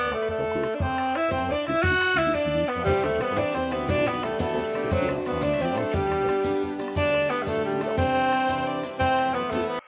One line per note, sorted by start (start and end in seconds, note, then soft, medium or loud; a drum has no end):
0.00 0.12 B3 loud
0.00 0.24 D5 medium
0.12 0.28 A3 medium
0.12 bodhran medium
0.22 0.30 B4 soft
0.28 0.76 A3 loud
0.28 0.73 A4 medium
0.28 bodhran medium
0.48 bodhran soft
0.63 bodhran medium
0.74 0.83 D4 medium
0.80 1.18 C4 loud
0.80 1.12 C5 medium
0.80 bodhran medium
0.98 bodhran medium
1.15 1.32 E4 loud
1.15 1.32 E5 medium
1.15 bodhran medium
1.31 1.53 C4 loud
1.31 1.49 C5 medium
1.31 bodhran medium
1.50 1.66 D4 medium
1.50 1.65 D5 medium
1.50 bodhran soft
1.67 1.84 E4 loud
1.67 1.82 E5 medium
1.67 bodhran medium
1.83 2.19 F#4 loud
1.83 2.19 F#5 loud
1.83 bodhran loud
2.01 bodhran medium
2.18 2.36 E4 loud
2.18 2.33 E5 medium
2.34 2.70 D4 loud
2.34 2.71 D5 medium
2.34 bodhran medium
2.54 bodhran soft
2.68 2.84 B3 loud
2.68 2.88 B4 medium
2.68 bodhran medium
2.84 3.03 C3 medium
2.84 3.02 E3 medium
2.84 3.06 G3 loud
2.84 3.02 G3 medium
2.84 3.03 C4 medium
2.84 3.03 E4 medium
2.84 3.06 G4 medium
2.84 bodhran medium
3.03 3.19 E3 medium
3.03 3.20 G3 medium
3.03 3.23 A3 medium
3.03 3.20 C4 medium
3.03 3.21 E4 medium
3.03 3.20 A4 medium
3.03 bodhran medium
3.20 3.35 E3 medium
3.20 3.35 G3 medium
3.20 3.39 B3 loud
3.20 3.35 C4 medium
3.20 3.36 E4 medium
3.20 3.38 B4 medium
3.20 bodhran medium
3.36 3.54 C3 medium
3.36 3.52 E3 medium
3.36 3.54 G3 medium
3.36 3.54 C4 medium
3.36 3.56 D4 loud
3.36 3.55 E4 medium
3.36 3.56 D5 medium
3.36 bodhran medium
3.54 3.69 E3 medium
3.54 3.70 G3 medium
3.54 3.74 C4 medium
3.54 3.70 C4 medium
3.54 3.71 E4 medium
3.54 3.73 C5 medium
3.54 bodhran soft
3.70 3.87 E3 medium
3.70 3.88 G3 medium
3.70 3.91 B3 medium
3.70 3.88 C4 medium
3.70 3.88 E4 medium
3.70 3.87 B4 medium
3.70 bodhran medium
3.88 4.06 E2 medium
3.88 4.06 B2 medium
3.88 4.04 E3 medium
3.88 4.05 G3 medium
3.88 4.06 B3 medium
3.88 4.06 D4 medium
3.88 4.09 D4 loud
3.88 4.08 D5 medium
3.88 bodhran medium
4.06 4.21 E3 medium
4.06 4.22 G3 soft
4.06 4.22 B3 medium
4.06 4.26 B3 medium
4.06 4.23 D4 medium
4.06 4.24 B4 medium
4.06 bodhran medium
4.22 4.38 E3 medium
4.22 4.39 G3 medium
4.22 4.40 A3 medium
4.22 4.38 B3 medium
4.22 4.39 D4 medium
4.22 4.39 A4 medium
4.22 bodhran medium
4.39 4.57 E2 medium
4.39 4.57 B2 medium
4.39 4.55 E3 medium
4.39 4.56 G3 medium
4.39 4.93 A3 medium
4.39 4.57 B3 medium
4.39 4.57 D4 medium
4.39 4.72 A4 medium
4.39 bodhran medium
4.57 4.72 E3 medium
4.57 4.73 G3 medium
4.57 4.74 B3 medium
4.57 4.74 D4 medium
4.57 bodhran soft
4.73 4.90 E3 medium
4.73 4.91 G3 medium
4.73 4.91 B3 medium
4.73 4.91 D4 medium
4.73 4.92 G4 medium
4.73 bodhran medium
4.90 5.09 D2 medium
4.90 5.09 A2 medium
4.90 5.07 F#3 medium
4.90 5.09 F#3 loud
4.90 5.08 A3 medium
4.90 5.08 C4 medium
4.90 5.09 D4 medium
4.90 5.09 F#4 medium
4.90 bodhran medium
5.08 5.24 F#3 medium
5.08 5.25 A3 medium
5.08 5.25 C4 medium
5.08 5.26 D4 medium
5.08 bodhran medium
5.25 5.41 F#3 medium
5.25 5.41 A3 medium
5.25 5.44 B3 medium
5.25 5.41 C4 medium
5.25 5.41 D4 medium
5.25 5.43 B4 medium
5.25 bodhran medium
5.41 5.60 D2 medium
5.41 5.60 A2 medium
5.41 5.58 F#3 medium
5.41 5.59 A3 medium
5.41 5.59 C4 medium
5.41 5.63 D4 medium
5.41 5.60 D4 medium
5.41 5.55 D5 medium
5.41 bodhran medium
5.53 5.66 E5 medium
5.59 5.74 F#3 medium
5.59 5.76 A3 medium
5.59 5.75 C4 medium
5.59 5.77 C4 medium
5.59 5.76 D4 medium
5.59 bodhran soft
5.65 5.77 D5 medium
5.75 5.92 F#3 medium
5.75 5.93 A3 medium
5.75 5.96 A3 medium
5.75 5.93 C4 medium
5.75 5.93 D4 medium
5.75 5.94 A4 medium
5.75 bodhran medium
5.93 6.10 G3 medium
5.93 6.80 G3 loud
5.93 6.11 B3 medium
5.93 6.11 D4 medium
5.93 6.79 G4 medium
5.93 6.11 G4 medium
5.93 bodhran medium
6.11 6.27 G3 medium
6.11 6.27 B3 medium
6.11 6.28 D4 medium
6.11 6.29 G4 medium
6.11 bodhran medium
6.28 6.42 G3 medium
6.28 6.43 B3 medium
6.28 6.43 D4 medium
6.28 6.43 G4 medium
6.28 bodhran medium
6.43 6.61 G3 medium
6.43 6.62 B3 loud
6.43 6.62 D4 medium
6.43 6.63 G4 medium
6.43 bodhran medium
6.62 6.78 G3 medium
6.62 6.79 B3 medium
6.62 6.79 D4 medium
6.62 6.80 G4 medium
6.62 bodhran soft
6.79 6.95 G3 medium
6.79 6.96 B3 medium
6.79 6.96 D4 medium
6.79 6.97 G4 medium
6.79 bodhran soft
6.88 bodhran medium
6.95 7.30 D2 medium
6.95 7.30 A2 medium
6.95 7.29 D3 medium
6.95 7.29 G3 medium
6.95 7.30 A3 medium
6.95 7.31 D4 loud
6.95 7.31 D4 medium
6.95 7.28 D5 medium
6.95 bodhran medium
7.14 bodhran medium
7.29 7.46 D3 medium
7.29 7.46 G3 medium
7.29 7.47 A3 medium
7.29 7.44 B3 loud
7.29 7.47 D4 medium
7.29 7.43 B4 medium
7.29 bodhran medium
7.42 7.81 D2 medium
7.42 7.49 G3 medium
7.42 7.48 B4 medium
7.47 7.82 A2 medium
7.47 7.80 D3 medium
7.47 7.80 G3 medium
7.47 7.64 A3 loud
7.47 7.82 A3 medium
7.47 7.82 D4 medium
7.47 7.66 A4 medium
7.47 bodhran medium
7.57 bodhran soft
7.65 7.83 G3 medium
7.65 7.82 G4 medium
7.81 7.97 D3 medium
7.81 7.97 G3 medium
7.81 7.97 A3 medium
7.81 7.98 A3 medium
7.81 7.97 D4 medium
7.81 7.99 A4 medium
7.81 bodhran medium
7.97 8.32 C3 medium
7.97 8.31 E3 medium
7.97 8.32 G3 medium
7.97 8.80 C4 loud
7.97 8.33 C4 medium
7.97 8.33 D4 medium
7.97 8.68 C5 medium
7.97 bodhran medium
8.33 8.48 E3 medium
8.33 8.49 G3 medium
8.33 8.49 C4 medium
8.33 8.49 D4 medium
8.33 bodhran medium
8.49 8.84 C3 loud
8.49 8.82 E3 medium
8.49 8.83 G3 medium
8.49 8.83 C4 medium
8.49 8.84 D4 medium
8.49 bodhran medium
8.58 bodhran soft
8.67 8.84 D5 medium
8.83 8.99 E3 medium
8.83 9.01 G3 medium
8.83 9.01 C4 medium
8.83 9.01 D4 medium
8.83 bodhran medium
8.99 9.35 C3 medium
8.99 9.34 E3 medium
8.99 9.35 A3 medium
8.99 9.35 C4 loud
8.99 9.36 E4 medium
8.99 9.36 C5 loud
8.99 bodhran medium
9.19 bodhran medium
9.34 9.51 E3 medium
9.34 9.52 A3 medium
9.34 9.52 B3 loud
9.34 9.51 B3 medium
9.34 9.52 E4 medium
9.34 9.51 B4 medium
9.34 bodhran medium
9.50 9.79 C3 medium
9.50 9.79 E3 medium
9.50 9.68 A3 medium
9.50 9.79 A3 medium
9.50 9.79 B3 medium
9.50 9.79 E4 medium
9.50 9.68 A4 medium
9.50 bodhran medium
9.60 bodhran soft
9.68 9.79 B3 medium
9.68 9.79 B4 medium